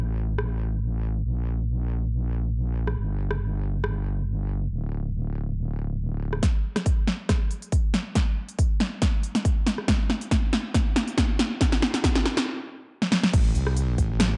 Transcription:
Already playing: A1
0.38 cross-stick
1.25 A#1
2.87 cross-stick
2.97 G1
3.31 cross-stick
3.84 cross-stick
4.70 D1
6.33 cross-stick
6.43 kick, snare, closed hi-hat
6.76 cross-stick, snare, closed hi-hat
6.86 kick, closed hi-hat
7.07 snare
7.29 kick, cross-stick, snare, closed hi-hat
7.51 closed hi-hat
7.62 closed hi-hat
7.72 kick, closed hi-hat
7.94 snare, closed hi-hat
8.15 kick, snare, closed hi-hat
8.49 closed hi-hat
8.59 kick, closed hi-hat
8.80 snare
9.02 kick, snare, closed hi-hat
9.23 closed hi-hat
9.35 snare, closed hi-hat
9.45 kick, closed hi-hat
9.67 snare, closed hi-hat
9.78 cross-stick
9.88 kick, snare, closed hi-hat
10.10 snare
10.21 closed hi-hat
10.31 kick, snare, closed hi-hat
10.53 snare
10.74 kick, snare, closed hi-hat
10.96 snare, closed hi-hat
11.08 closed hi-hat
11.18 kick, snare, closed hi-hat
11.39 snare, closed hi-hat
11.61 kick, snare, closed hi-hat
11.72 snare
11.82 snare
11.94 snare, closed hi-hat
12.04 kick, snare, closed hi-hat
12.15 snare
12.26 snare
12.37 snare
13.02 snare
13.12 snare
13.23 snare
13.33 A1, kick, closed hi-hat, crash
13.55 C2, closed hi-hat
13.67 cross-stick
13.77 closed hi-hat
13.98 A1, kick, closed hi-hat
14.20 cross-stick, snare, closed hi-hat

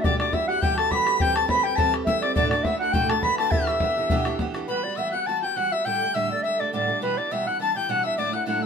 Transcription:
Already playing: E4 F#4 A4 B4
0.00 E3 D4 D5 E5
0.04 G3 B3 G4 D6, bodhran
0.19 G3 B3 D4 G4 D5 D6, bodhran
0.33 E3 G3 B3 E4 G4 E5 E6, bodhran
0.48 G3 B3 F#4 G4 F#5 F#6
0.62 E3 G3 B3 G4 G5 G6, bodhran
0.76 G3 B3 G4 A4 A5 A6, bodhran
0.91 E3 G3 B3 G4 B4 D6 B6, bodhran
0.95 B5
1.06 G3 B3 G4, bodhran
1.19 E3 G3 C4 G4 G5 G6, bodhran
1.34 G3 C4 G4 A4 A5 A6, bodhran
1.48 E3 G3 C4 G4 B4 B5 B6, bodhran
1.63 G3 C4 G4 G5 G6
1.76 E3 G3 C4 G4 A4 A5 A6 B6, bodhran
1.93 G3 C4 G4, bodhran
2.05 E3 G3 C4 E4 G4 E5 E6, bodhran
2.21 G3 C4 D4 G4 D5 D6, bodhran
2.35 D2 A2 D3 A3 D4 F#4 D5 D6, bodhran
2.49 D4 F#4 D5 D6, bodhran
2.53 D3 A3 D4
2.63 D3 A3 D4 E4 F#4 E5 E6, bodhran
2.78 D3 A3 D4 F#4 F#5 F#6
2.92 D2 A2 D3 A3 D4 F#4 G4 G5 G6, bodhran
3.09 D3 A3 D4 F#4 A4 A5 A6, bodhran
3.22 D3 A3 D4 F#4 B4 B5 B6, bodhran
3.38 D3 A3 D4 F#4 A4 A5 A6, bodhran
3.51 E2 B2 E3 B3 D4 E4 G4 E5 E6, bodhran
3.67 E3 B3 D4 G4, bodhran
3.80 E3 B3 D4 G4, bodhran
3.97 E3 B3 D4 G4
4.10 E2 B2 E3 B3 D4 G4, bodhran
4.25 E3 B3 D4 G4, bodhran
4.39 E3 B3 D4 G4, bodhran
4.54 E3 B3 D4 G4, bodhran
4.67 E3 G3 B3 F#4 B4 B5
4.83 G3 B3 F#4 D5
4.96 E3 G3 B3 F#4 E5 E6
5.11 G3 B3 F#4 F#5 F#6
5.26 E3 G3 B3 F#4 A5 A6
5.42 G3 B3 F#4 G5 G6
5.56 E3 G3 B3 F#4 F#5 F#6
5.72 G3 B3 F#4 E5 E6
5.85 D2 A2 D3 G3 A3 D4 G5 G6
6.02 D3 G3 A3 D4
6.14 D2 A2 D3 G3 A3 D4 E5 E6
6.30 D3 G3 A3 D4 D5
6.43 D3 G3 A3 D4 E5 E6
6.59 D3 G3 A3 D4 D5 D6
6.73 D2 A2 D3 G3 A3 D4 D5 D6
6.87 D3 G3 A3 D4
7.01 E2 B2 E3 G3 B3 D4 B4 B5
7.16 E3 G3 B3 D4 D5 D6
7.30 E2 B2 E3 G3 B3 D4 E5 E6
7.46 E3 G3 B3 D4 F#5 F#6
7.59 E3 G3 B3 D4 A5 A6
7.74 E3 G3 B3 D4 G5 G6
7.88 E2 B2 E3 G3 B3 D4 F#5 F#6
8.03 E3 G3 B3 D4 E5 E6
8.17 D2 A2 F#3 A3 D4 E4 D5 D6
8.32 F#3 A3 D4 E4 F#5 F#6
8.46 D2 A2 F#3 A3 D4 E4 F#5 F#6
8.61 D4 E4 E6

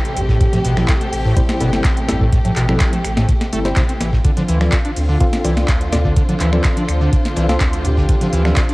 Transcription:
Already playing: A1 C3 A3 C4 G4 A4 G5
0.05 closed hi-hat
0.17 A1 A2 G4, open hi-hat, ride
0.29 A2, kick, snare
0.41 A2, kick, closed hi-hat, ride
0.53 A2, snare, closed hi-hat, low conga
0.64 A1 B2, open hi-hat, ride
0.77 B2 G3 C4 E4 A4, finger snap, snare, low conga
0.88 finger snap, kick, snare, clap, closed hi-hat, ride
1.01 A3, closed hi-hat
1.13 A1, open hi-hat
1.25 A2
1.37 A2 G3 C4 E4 C5, kick, closed hi-hat, ride
1.49 snare, closed hi-hat
1.60 G1 B2 G3 C4 E4 A4, open hi-hat, ride
1.73 snare, closed hi-hat
1.84 A1, kick, snare, clap, closed hi-hat, ride
1.97 closed hi-hat
2.09 A1 A2 G3 C4 E4 A4, snare, open hi-hat, ride
2.21 A2, kick
2.33 A2, kick, closed hi-hat, ride
2.45 A2, closed hi-hat, low conga
2.56 A1 B2, clap, open hi-hat, ride
2.69 G3 C4 E4 A4, finger snap, low conga
2.80 finger snap, kick, snare, clap, closed hi-hat, ride
2.93 A3, closed hi-hat, low conga
3.05 A1, finger snap, open hi-hat, ride
3.17 A2, snare, closed hi-hat
3.29 kick, closed hi-hat, ride
3.41 snare, closed hi-hat
3.52 G1 G3 A3 C4 E4 A4, open hi-hat, ride
3.65 G3 C4 E4 C5, snare, closed hi-hat
3.76 C3, kick, snare, clap, closed hi-hat, ride
3.89 C4, closed hi-hat
4.01 A1 E3, snare, open hi-hat, ride
4.13 A2, kick, snare
4.24 D3 C4 D4 F4, kick, closed hi-hat, ride
4.37 D3, snare, closed hi-hat, low conga
4.48 D2 E3, open hi-hat, ride
4.61 C4 F4 A4 D5, finger snap, snare, low conga
4.72 finger snap, kick, snare, clap, closed hi-hat, ride
4.85 D4, closed hi-hat
4.93 D2 C5, open hi-hat
4.97 open hi-hat
5.09 D3
5.15 F5
5.21 D3 C4 F4 A4 F5, kick, closed hi-hat, ride
5.33 snare, closed hi-hat
5.44 C2 E3 C4 F4 A4 D5, open hi-hat, ride
5.57 snare, closed hi-hat
5.68 D2, kick, snare, clap, closed hi-hat, ride
5.81 closed hi-hat
5.92 D2 D3 C4 F4 A4 D5, snare, open hi-hat, ride
6.05 D3, kick
6.17 D3, kick, closed hi-hat, ride
6.29 D3, closed hi-hat, low conga
6.40 D2 E3, clap, open hi-hat, ride
6.53 E3 C4 F4 A4 D5, finger snap, low conga
6.64 finger snap, kick, snare, clap, closed hi-hat, ride
6.77 D4, closed hi-hat, low conga
6.88 D2, finger snap, open hi-hat, ride
7.01 D3
7.13 D3, kick, closed hi-hat, ride
7.25 snare, closed hi-hat
7.36 C2 E3 C4 F4 A4 D5, open hi-hat, ride
7.49 C4 F4 A4 F5, snare, closed hi-hat
7.60 D2, kick, snare, clap, closed hi-hat, ride
7.73 closed hi-hat
7.84 D2 D3 G4, open hi-hat, ride
7.97 D3, kick, snare
8.09 D3, kick, closed hi-hat, ride
8.21 D3, snare, closed hi-hat, low conga
8.33 D2 E3, open hi-hat, ride
8.45 E3 C4 F4 A4 D5, finger snap, snare, low conga
8.56 finger snap, kick, snare, clap, closed hi-hat, ride
8.69 D4, closed hi-hat

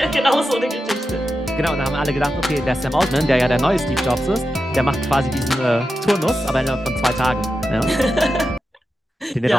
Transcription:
Already playing: A1 D3 A3 F4
0.08 A3
0.13 E4 C6, closed hi-hat
0.18 C5
0.32 D4, closed hi-hat
0.51 E4, closed hi-hat
0.70 D4, closed hi-hat
0.90 C4, clap, closed hi-hat
0.96 closed hi-hat
1.03 A3, closed hi-hat
1.09 A1 E4 C5, closed hi-hat
1.28 C2, closed hi-hat
1.38 A1
1.48 A1 E4, closed hi-hat
1.62 G3
1.67 G1 E4 F4 G4, closed hi-hat
1.72 C5
1.86 G1 D4, closed hi-hat
2.05 C4, closed hi-hat
2.24 D4, closed hi-hat
2.34 G1
2.43 C4, clap, closed hi-hat
2.50 B1, closed hi-hat
2.57 closed hi-hat
2.63 G1
2.82 closed hi-hat
2.92 closed hi-hat
3.01 G1 B3, clap, closed hi-hat, open hi-hat
3.06 closed hi-hat
3.11 closed hi-hat
3.16 F3, closed hi-hat
3.20 F1 C4 D4 F5, closed hi-hat
3.26 G4
3.40 C4, closed hi-hat
3.59 E4, closed hi-hat
3.78 D4, closed hi-hat
3.88 C2
3.98 C4, clap, closed hi-hat
4.04 closed hi-hat
4.10 closed hi-hat
4.17 F1, closed hi-hat
4.36 closed hi-hat
4.55 F2 E4, closed hi-hat
4.69 D3
4.74 D2 A3 E4, closed hi-hat
4.79 F4
4.93 D2 D4, closed hi-hat
5.03 closed hi-hat
5.13 C4, closed hi-hat
5.32 D4, closed hi-hat
5.37 closed hi-hat
5.42 D2, closed hi-hat
5.47 closed hi-hat
5.51 clap, closed hi-hat
5.61 E4
5.81 F4
5.90 G4, closed hi-hat
5.96 closed hi-hat
6.03 closed hi-hat
6.09 F4, clap, closed hi-hat
6.15 closed hi-hat
6.22 A3, closed hi-hat
6.28 A1 C4 E4 E5, closed hi-hat, crash
6.33 C5
6.48 D5, closed hi-hat
6.67 E5, closed hi-hat
6.86 D5, closed hi-hat
6.96 A1
7.05 C5, clap, closed hi-hat
7.12 closed hi-hat
7.18 A3, closed hi-hat
7.24 A1 E4 C5 G5, closed hi-hat
7.44 C2, closed hi-hat
7.53 A1
7.63 A1 E5, closed hi-hat
7.77 G3
7.82 G1 G3 F4 E5 F5, closed hi-hat
7.87 C5
8.01 G1 D5, closed hi-hat
8.21 C5, closed hi-hat
8.40 D5, closed hi-hat
8.50 G1

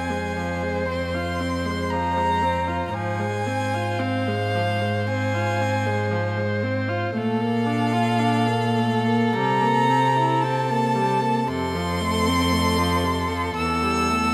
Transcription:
Already playing: F2 C4 C5 G#5
0.10 G#3
0.37 F3
0.63 G#3
0.88 C4 C6
1.14 F4
1.40 C4
1.66 G#3
1.91 F3 A#5
2.16 G#3
2.42 C4
2.68 F4
2.88 A#5
2.93 G#2 F3 C5 G#5
3.19 G#3
3.46 C4
3.74 F4
3.99 C4 F5
4.28 G#3
4.56 F3
4.81 G#3
5.07 C4 G#5
5.34 F4
5.61 C4
5.86 G#3
6.11 F3
6.37 G#3
6.63 C4
6.89 F4
7.14 A#2 A3 A4 F5
7.41 A#3
7.66 D4
7.93 F4
8.19 D4
8.47 A#3
8.77 A3
9.07 A#3
9.33 C3 G3 A#5
9.62 A#3
9.89 C4
10.16 E4
10.41 C4 A5
10.70 A#3
10.95 G3
11.21 A#3
11.47 F2 C3 A4 C6
11.75 F3
12.01 A3
12.28 C4
12.53 A3
12.77 F3
13.03 C3
13.29 F3
13.56 E2 E3 E6
13.83 G3
14.10 A3

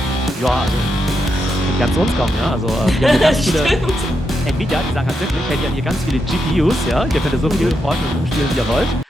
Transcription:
Already playing: C2 C3 G3 C4
0.27 muted distorted electric guitar stroke, muted fingered electric bass stroke, muted overdriven electric guitar stroke, snare, open hi-hat
0.46 E2 E3 B3 E4, kick
0.66 G1 G2 D3 G3, kick, open hi-hat
1.08 snare, open hi-hat
1.27 F#1 F#2 C#3 F#3, kick, crash
1.48 snare
1.88 mid tom
2.07 E1 E2 B2 E3, floor tom
2.27 E1 E2 B2 E3, kick, open hi-hat
2.48 E2 B2
2.68 E1 E2 B2, snare, open hi-hat
2.88 E1 E2 B2, kick
3.08 E1 E2 B2 E3, open hi-hat
3.28 E1 E2 B2
3.48 E1 E2 B2 E3, snare, open hi-hat
3.68 E1 E2 B2, kick
3.88 E1 E2 B2 E3, kick, open hi-hat
4.00 snare
4.09 E1 E2 B2
4.28 E1 E2 B2, snare, open hi-hat
4.49 D2 E2 B2, kick
4.69 E1 E2 B2 E3, open hi-hat
4.89 E2 B2
5.09 D2 E2 B2 E3, snare, open hi-hat
5.30 B1 B2 F#3 B3, kick
5.49 E1 E2 B2 E3, open hi-hat
5.71 E2 B2
5.89 E1 E2 B2, snare, open hi-hat
6.10 E1 E2 B2, kick
6.29 E1 E2 B2 E3, open hi-hat
6.50 E1 E2 B2
6.69 E1 E2 B2 E3, snare, open hi-hat
6.91 E1 E2 B2, kick
7.11 E1 E2 B2 E3, kick, open hi-hat
7.21 snare
7.30 E1 E2 B2
7.49 E1 E2 B2, snare, open hi-hat
7.71 D2 E2 B2, kick
7.91 E1 E2 B2 E3, open hi-hat
8.11 E2 B2
8.31 A1 A2 E3 A3, snare
8.51 A1 A2 E3 A3, snare
8.70 E1 E2 B2 E3, open hi-hat
8.91 E2 B2

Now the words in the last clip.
ja, also könnt gern zu uns kommen, ja. Also äh, wir haben hier ganz viele. Nvidia, die sagen halt wirklich, hey, wir haben hier ganz viele GPUs, ja, hier könnt ihr so mhm. viel forschen und rumspielen, wie ihr wollt.